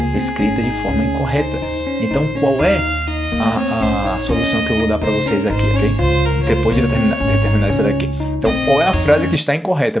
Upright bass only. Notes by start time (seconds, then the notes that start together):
Already playing: C#2
0.39 G#1
0.88 C#2
1.62 D#2
2.11 A#1
2.60 D#2
3.32 D#2
3.81 A#1
4.29 D#2
5.02 C#2
5.50 G#1
5.99 C#2
6.72 C#2
7.20 G#1
7.69 C#2
8.44 A#1
8.93 F2